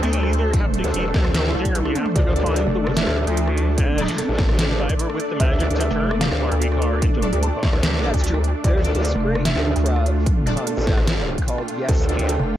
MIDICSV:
0, 0, Header, 1, 8, 480
1, 0, Start_track
1, 0, Key_signature, -1, "minor"
1, 0, Tempo, 405405
1, 633, Time_signature, 4, 2, 24, 8
1, 14873, End_track
2, 0, Start_track
2, 0, Title_t, "Ambient pad"
2, 0, Program_c, 0, 92
2, 0, Note_on_c, 0, 62, 75
2, 0, Note_on_c, 0, 69, 94
2, 0, Note_on_c, 0, 81, 79
2, 0, Note_on_c, 0, 88, 78
2, 2820, Note_on_c, 0, 86, 77
2, 2843, Note_off_c, 0, 81, 0
2, 10501, Note_on_c, 0, 79, 80
2, 10524, Note_off_c, 0, 86, 0
2, 14873, Note_off_c, 0, 62, 0
2, 14873, Note_off_c, 0, 69, 0
2, 14873, Note_off_c, 0, 79, 0
2, 14873, Note_off_c, 0, 88, 0
2, 14873, End_track
3, 0, Start_track
3, 0, Title_t, "Grand piano"
3, 0, Program_c, 1, 0
3, 2552, Note_on_c, 1, 74, 101
3, 2902, Note_off_c, 1, 74, 0
3, 3034, Note_on_c, 1, 74, 90
3, 3383, Note_off_c, 1, 74, 0
3, 3513, Note_on_c, 1, 76, 95
3, 4139, Note_off_c, 1, 76, 0
3, 4953, Note_on_c, 1, 69, 93
3, 5303, Note_off_c, 1, 69, 0
3, 6393, Note_on_c, 1, 76, 104
3, 6742, Note_off_c, 1, 76, 0
3, 6871, Note_on_c, 1, 76, 91
3, 7222, Note_off_c, 1, 76, 0
3, 7352, Note_on_c, 1, 77, 94
3, 7978, Note_off_c, 1, 77, 0
3, 8792, Note_on_c, 1, 81, 89
3, 9142, Note_off_c, 1, 81, 0
3, 10231, Note_on_c, 1, 74, 102
3, 10581, Note_off_c, 1, 74, 0
3, 10710, Note_on_c, 1, 74, 91
3, 11061, Note_off_c, 1, 74, 0
3, 11192, Note_on_c, 1, 76, 94
3, 11818, Note_off_c, 1, 76, 0
3, 12632, Note_on_c, 1, 69, 89
3, 12982, Note_off_c, 1, 69, 0
3, 14071, Note_on_c, 1, 69, 100
3, 14421, Note_off_c, 1, 69, 0
3, 14551, Note_on_c, 1, 69, 90
3, 14873, Note_off_c, 1, 69, 0
3, 14873, End_track
4, 0, Start_track
4, 0, Title_t, "Synth stab"
4, 0, Program_c, 2, 62
4, 2793, Note_on_c, 2, 62, 76
4, 2793, Note_on_c, 2, 69, 70
4, 2793, Note_on_c, 2, 74, 82
4, 2934, Note_off_c, 2, 62, 0
4, 2934, Note_off_c, 2, 69, 0
4, 2934, Note_off_c, 2, 74, 0
4, 4714, Note_on_c, 2, 62, 96
4, 4714, Note_on_c, 2, 69, 86
4, 4714, Note_on_c, 2, 74, 105
4, 4854, Note_off_c, 2, 62, 0
4, 4854, Note_off_c, 2, 69, 0
4, 4854, Note_off_c, 2, 74, 0
4, 6632, Note_on_c, 2, 62, 74
4, 6633, Note_on_c, 2, 69, 72
4, 6633, Note_on_c, 2, 74, 83
4, 6773, Note_off_c, 2, 62, 0
4, 6774, Note_off_c, 2, 69, 0
4, 6774, Note_off_c, 2, 74, 0
4, 8552, Note_on_c, 2, 62, 94
4, 8552, Note_on_c, 2, 74, 100
4, 8553, Note_on_c, 2, 69, 83
4, 8693, Note_off_c, 2, 62, 0
4, 8693, Note_off_c, 2, 74, 0
4, 8694, Note_off_c, 2, 69, 0
4, 9513, Note_on_c, 2, 62, 92
4, 9513, Note_on_c, 2, 69, 83
4, 9513, Note_on_c, 2, 74, 102
4, 9654, Note_off_c, 2, 62, 0
4, 9654, Note_off_c, 2, 69, 0
4, 9654, Note_off_c, 2, 74, 0
4, 10472, Note_on_c, 2, 62, 78
4, 10472, Note_on_c, 2, 69, 70
4, 10472, Note_on_c, 2, 74, 84
4, 10613, Note_off_c, 2, 69, 0
4, 10613, Note_off_c, 2, 74, 0
4, 10614, Note_off_c, 2, 62, 0
4, 12393, Note_on_c, 2, 62, 93
4, 12393, Note_on_c, 2, 69, 86
4, 12393, Note_on_c, 2, 74, 106
4, 12534, Note_off_c, 2, 62, 0
4, 12534, Note_off_c, 2, 69, 0
4, 12534, Note_off_c, 2, 74, 0
4, 14313, Note_on_c, 2, 69, 69
4, 14313, Note_on_c, 2, 74, 82
4, 14314, Note_on_c, 2, 62, 79
4, 14454, Note_off_c, 2, 62, 0
4, 14454, Note_off_c, 2, 69, 0
4, 14454, Note_off_c, 2, 74, 0
4, 14873, End_track
5, 0, Start_track
5, 0, Title_t, "Supersaw synth"
5, 0, Program_c, 3, 81
5, 0, Note_on_c, 3, 57, 85
5, 0, Note_on_c, 3, 62, 75
5, 0, Note_on_c, 3, 72, 88
5, 2531, Note_off_c, 3, 72, 0
5, 2554, Note_on_c, 3, 74, 91
5, 10211, Note_off_c, 3, 74, 0
5, 10234, Note_on_c, 3, 65, 91
5, 14873, Note_off_c, 3, 57, 0
5, 14873, Note_off_c, 3, 62, 0
5, 14873, Note_off_c, 3, 65, 0
5, 14873, End_track
6, 0, Start_track
6, 0, Title_t, "Wobble bass"
6, 0, Program_c, 4, 39
6, 995, Note_on_c, 4, 38, 97
6, 1094, Note_off_c, 4, 38, 0
6, 1113, Note_on_c, 4, 28, 96
6, 1334, Note_off_c, 4, 28, 0
6, 1353, Note_on_c, 4, 38, 97
6, 1814, Note_off_c, 4, 38, 0
6, 2553, Note_on_c, 4, 38, 99
6, 2896, Note_off_c, 4, 38, 0
6, 2916, Note_on_c, 4, 38, 99
6, 3136, Note_off_c, 4, 38, 0
6, 3636, Note_on_c, 4, 38, 98
6, 3856, Note_off_c, 4, 38, 0
6, 5075, Note_on_c, 4, 33, 98
6, 5573, Note_off_c, 4, 33, 0
6, 5573, Note_on_c, 4, 32, 98
6, 5776, Note_off_c, 4, 32, 0
6, 6393, Note_on_c, 4, 38, 99
6, 6735, Note_off_c, 4, 38, 0
6, 6754, Note_on_c, 4, 38, 99
6, 6975, Note_off_c, 4, 38, 0
6, 7475, Note_on_c, 4, 38, 97
6, 7696, Note_off_c, 4, 38, 0
6, 9154, Note_on_c, 4, 38, 97
6, 9615, Note_off_c, 4, 38, 0
6, 10232, Note_on_c, 4, 38, 97
6, 10575, Note_off_c, 4, 38, 0
6, 10594, Note_on_c, 4, 38, 101
6, 10815, Note_off_c, 4, 38, 0
6, 11314, Note_on_c, 4, 38, 97
6, 11535, Note_off_c, 4, 38, 0
6, 12755, Note_on_c, 4, 33, 100
6, 13456, Note_off_c, 4, 33, 0
6, 14073, Note_on_c, 4, 38, 98
6, 14416, Note_off_c, 4, 38, 0
6, 14434, Note_on_c, 4, 38, 98
6, 14655, Note_off_c, 4, 38, 0
6, 14873, End_track
7, 0, Start_track
7, 0, Title_t, "Wobble bass"
7, 0, Program_c, 5, 39
7, 36, Note_on_c, 5, 38, 96
7, 976, Note_off_c, 5, 38, 0
7, 1834, Note_on_c, 5, 36, 94
7, 2295, Note_off_c, 5, 36, 0
7, 3156, Note_on_c, 5, 29, 100
7, 3616, Note_off_c, 5, 29, 0
7, 3876, Note_on_c, 5, 38, 95
7, 4816, Note_off_c, 5, 38, 0
7, 6994, Note_on_c, 5, 29, 100
7, 7455, Note_off_c, 5, 29, 0
7, 7715, Note_on_c, 5, 38, 94
7, 8655, Note_off_c, 5, 38, 0
7, 8675, Note_on_c, 5, 38, 94
7, 8895, Note_off_c, 5, 38, 0
7, 9635, Note_on_c, 5, 38, 96
7, 10096, Note_off_c, 5, 38, 0
7, 10835, Note_on_c, 5, 29, 103
7, 11295, Note_off_c, 5, 29, 0
7, 11554, Note_on_c, 5, 38, 97
7, 12495, Note_off_c, 5, 38, 0
7, 14675, Note_on_c, 5, 29, 105
7, 14873, Note_off_c, 5, 29, 0
7, 14873, End_track
8, 0, Start_track
8, 0, Title_t, "Drums"
8, 35, Note_on_c, 9, 42, 52
8, 153, Note_off_c, 9, 42, 0
8, 153, Note_on_c, 9, 42, 81
8, 272, Note_off_c, 9, 42, 0
8, 275, Note_on_c, 9, 37, 63
8, 393, Note_off_c, 9, 37, 0
8, 393, Note_on_c, 9, 42, 53
8, 511, Note_off_c, 9, 42, 0
8, 633, Note_on_c, 9, 36, 116
8, 633, Note_on_c, 9, 42, 79
8, 751, Note_off_c, 9, 36, 0
8, 751, Note_off_c, 9, 42, 0
8, 872, Note_on_c, 9, 42, 54
8, 991, Note_off_c, 9, 42, 0
8, 995, Note_on_c, 9, 42, 53
8, 1113, Note_off_c, 9, 42, 0
8, 1113, Note_on_c, 9, 42, 83
8, 1231, Note_off_c, 9, 42, 0
8, 1352, Note_on_c, 9, 38, 61
8, 1353, Note_on_c, 9, 36, 104
8, 1471, Note_off_c, 9, 36, 0
8, 1471, Note_off_c, 9, 38, 0
8, 1475, Note_on_c, 9, 37, 83
8, 1593, Note_off_c, 9, 37, 0
8, 1593, Note_on_c, 9, 38, 119
8, 1593, Note_on_c, 9, 42, 86
8, 1711, Note_off_c, 9, 38, 0
8, 1711, Note_off_c, 9, 42, 0
8, 1955, Note_on_c, 9, 36, 58
8, 1955, Note_on_c, 9, 42, 53
8, 2073, Note_off_c, 9, 42, 0
8, 2073, Note_on_c, 9, 42, 84
8, 2073, Note_on_c, 9, 48, 61
8, 2074, Note_off_c, 9, 36, 0
8, 2191, Note_off_c, 9, 42, 0
8, 2191, Note_off_c, 9, 48, 0
8, 2195, Note_on_c, 9, 37, 66
8, 2195, Note_on_c, 9, 48, 63
8, 2313, Note_on_c, 9, 42, 53
8, 2313, Note_on_c, 9, 47, 84
8, 2314, Note_off_c, 9, 37, 0
8, 2314, Note_off_c, 9, 48, 0
8, 2432, Note_off_c, 9, 42, 0
8, 2432, Note_off_c, 9, 47, 0
8, 2435, Note_on_c, 9, 45, 83
8, 2553, Note_off_c, 9, 45, 0
8, 2553, Note_on_c, 9, 42, 81
8, 2554, Note_on_c, 9, 36, 121
8, 2671, Note_off_c, 9, 42, 0
8, 2672, Note_off_c, 9, 36, 0
8, 2793, Note_on_c, 9, 42, 57
8, 2912, Note_off_c, 9, 42, 0
8, 2915, Note_on_c, 9, 42, 55
8, 3033, Note_off_c, 9, 42, 0
8, 3033, Note_on_c, 9, 42, 83
8, 3151, Note_off_c, 9, 42, 0
8, 3395, Note_on_c, 9, 37, 83
8, 3512, Note_on_c, 9, 38, 126
8, 3512, Note_on_c, 9, 42, 87
8, 3513, Note_off_c, 9, 37, 0
8, 3631, Note_off_c, 9, 38, 0
8, 3631, Note_off_c, 9, 42, 0
8, 3635, Note_on_c, 9, 37, 83
8, 3753, Note_off_c, 9, 37, 0
8, 3875, Note_on_c, 9, 42, 55
8, 3992, Note_off_c, 9, 42, 0
8, 3992, Note_on_c, 9, 42, 82
8, 4111, Note_off_c, 9, 42, 0
8, 4115, Note_on_c, 9, 37, 64
8, 4233, Note_off_c, 9, 37, 0
8, 4233, Note_on_c, 9, 42, 54
8, 4351, Note_off_c, 9, 42, 0
8, 4473, Note_on_c, 9, 36, 122
8, 4473, Note_on_c, 9, 42, 85
8, 4591, Note_off_c, 9, 42, 0
8, 4592, Note_off_c, 9, 36, 0
8, 4712, Note_on_c, 9, 42, 57
8, 4831, Note_off_c, 9, 42, 0
8, 4835, Note_on_c, 9, 42, 54
8, 4952, Note_off_c, 9, 42, 0
8, 4952, Note_on_c, 9, 42, 84
8, 5071, Note_off_c, 9, 42, 0
8, 5193, Note_on_c, 9, 36, 113
8, 5193, Note_on_c, 9, 38, 64
8, 5311, Note_off_c, 9, 36, 0
8, 5311, Note_off_c, 9, 38, 0
8, 5315, Note_on_c, 9, 37, 77
8, 5432, Note_on_c, 9, 38, 127
8, 5432, Note_on_c, 9, 42, 88
8, 5433, Note_off_c, 9, 37, 0
8, 5551, Note_off_c, 9, 38, 0
8, 5551, Note_off_c, 9, 42, 0
8, 5794, Note_on_c, 9, 42, 54
8, 5795, Note_on_c, 9, 36, 62
8, 5912, Note_off_c, 9, 42, 0
8, 5912, Note_on_c, 9, 42, 83
8, 5913, Note_off_c, 9, 36, 0
8, 6031, Note_off_c, 9, 42, 0
8, 6034, Note_on_c, 9, 37, 64
8, 6152, Note_off_c, 9, 37, 0
8, 6153, Note_on_c, 9, 42, 56
8, 6271, Note_off_c, 9, 42, 0
8, 6392, Note_on_c, 9, 42, 80
8, 6393, Note_on_c, 9, 36, 123
8, 6511, Note_off_c, 9, 36, 0
8, 6511, Note_off_c, 9, 42, 0
8, 6633, Note_on_c, 9, 42, 54
8, 6751, Note_off_c, 9, 42, 0
8, 6755, Note_on_c, 9, 42, 56
8, 6873, Note_off_c, 9, 42, 0
8, 6873, Note_on_c, 9, 42, 81
8, 6991, Note_off_c, 9, 42, 0
8, 7234, Note_on_c, 9, 37, 77
8, 7353, Note_off_c, 9, 37, 0
8, 7353, Note_on_c, 9, 38, 127
8, 7353, Note_on_c, 9, 42, 88
8, 7471, Note_off_c, 9, 38, 0
8, 7471, Note_off_c, 9, 42, 0
8, 7475, Note_on_c, 9, 37, 78
8, 7593, Note_off_c, 9, 37, 0
8, 7715, Note_on_c, 9, 42, 55
8, 7833, Note_off_c, 9, 42, 0
8, 7833, Note_on_c, 9, 42, 82
8, 7951, Note_off_c, 9, 42, 0
8, 7955, Note_on_c, 9, 37, 61
8, 8073, Note_on_c, 9, 42, 56
8, 8074, Note_off_c, 9, 37, 0
8, 8191, Note_off_c, 9, 42, 0
8, 8313, Note_on_c, 9, 36, 122
8, 8313, Note_on_c, 9, 42, 78
8, 8431, Note_off_c, 9, 36, 0
8, 8431, Note_off_c, 9, 42, 0
8, 8553, Note_on_c, 9, 42, 53
8, 8671, Note_off_c, 9, 42, 0
8, 8675, Note_on_c, 9, 42, 52
8, 8793, Note_off_c, 9, 42, 0
8, 8793, Note_on_c, 9, 42, 79
8, 8912, Note_off_c, 9, 42, 0
8, 9032, Note_on_c, 9, 36, 114
8, 9033, Note_on_c, 9, 38, 65
8, 9151, Note_off_c, 9, 36, 0
8, 9151, Note_off_c, 9, 38, 0
8, 9155, Note_on_c, 9, 37, 77
8, 9273, Note_off_c, 9, 37, 0
8, 9273, Note_on_c, 9, 38, 127
8, 9273, Note_on_c, 9, 42, 85
8, 9391, Note_off_c, 9, 38, 0
8, 9391, Note_off_c, 9, 42, 0
8, 9634, Note_on_c, 9, 36, 64
8, 9635, Note_on_c, 9, 42, 53
8, 9753, Note_off_c, 9, 36, 0
8, 9753, Note_off_c, 9, 42, 0
8, 9753, Note_on_c, 9, 42, 80
8, 9871, Note_off_c, 9, 42, 0
8, 9875, Note_on_c, 9, 37, 59
8, 9993, Note_on_c, 9, 42, 53
8, 9994, Note_off_c, 9, 37, 0
8, 10111, Note_off_c, 9, 42, 0
8, 10232, Note_on_c, 9, 36, 123
8, 10232, Note_on_c, 9, 42, 74
8, 10350, Note_off_c, 9, 36, 0
8, 10351, Note_off_c, 9, 42, 0
8, 10473, Note_on_c, 9, 42, 51
8, 10591, Note_off_c, 9, 42, 0
8, 10594, Note_on_c, 9, 42, 49
8, 10712, Note_off_c, 9, 42, 0
8, 10712, Note_on_c, 9, 42, 76
8, 10831, Note_off_c, 9, 42, 0
8, 11075, Note_on_c, 9, 37, 74
8, 11192, Note_on_c, 9, 38, 127
8, 11192, Note_on_c, 9, 42, 80
8, 11193, Note_off_c, 9, 37, 0
8, 11310, Note_off_c, 9, 38, 0
8, 11310, Note_off_c, 9, 42, 0
8, 11314, Note_on_c, 9, 37, 76
8, 11433, Note_off_c, 9, 37, 0
8, 11554, Note_on_c, 9, 42, 51
8, 11672, Note_off_c, 9, 42, 0
8, 11672, Note_on_c, 9, 42, 77
8, 11790, Note_off_c, 9, 42, 0
8, 11795, Note_on_c, 9, 37, 61
8, 11912, Note_on_c, 9, 42, 51
8, 11913, Note_off_c, 9, 37, 0
8, 12031, Note_off_c, 9, 42, 0
8, 12152, Note_on_c, 9, 36, 113
8, 12153, Note_on_c, 9, 42, 77
8, 12271, Note_off_c, 9, 36, 0
8, 12271, Note_off_c, 9, 42, 0
8, 12393, Note_on_c, 9, 42, 53
8, 12511, Note_off_c, 9, 42, 0
8, 12514, Note_on_c, 9, 42, 51
8, 12632, Note_off_c, 9, 42, 0
8, 12632, Note_on_c, 9, 42, 77
8, 12751, Note_off_c, 9, 42, 0
8, 12873, Note_on_c, 9, 36, 105
8, 12873, Note_on_c, 9, 38, 59
8, 12991, Note_off_c, 9, 36, 0
8, 12991, Note_off_c, 9, 38, 0
8, 12994, Note_on_c, 9, 37, 79
8, 13112, Note_off_c, 9, 37, 0
8, 13112, Note_on_c, 9, 38, 125
8, 13112, Note_on_c, 9, 42, 79
8, 13231, Note_off_c, 9, 38, 0
8, 13231, Note_off_c, 9, 42, 0
8, 13474, Note_on_c, 9, 42, 50
8, 13475, Note_on_c, 9, 36, 57
8, 13592, Note_off_c, 9, 42, 0
8, 13592, Note_on_c, 9, 42, 74
8, 13593, Note_off_c, 9, 36, 0
8, 13710, Note_off_c, 9, 42, 0
8, 13714, Note_on_c, 9, 37, 63
8, 13832, Note_on_c, 9, 42, 52
8, 13833, Note_off_c, 9, 37, 0
8, 13950, Note_off_c, 9, 42, 0
8, 14072, Note_on_c, 9, 42, 79
8, 14073, Note_on_c, 9, 36, 112
8, 14191, Note_off_c, 9, 42, 0
8, 14192, Note_off_c, 9, 36, 0
8, 14312, Note_on_c, 9, 42, 53
8, 14431, Note_off_c, 9, 42, 0
8, 14434, Note_on_c, 9, 42, 51
8, 14552, Note_off_c, 9, 42, 0
8, 14552, Note_on_c, 9, 42, 80
8, 14670, Note_off_c, 9, 42, 0
8, 14873, End_track
0, 0, End_of_file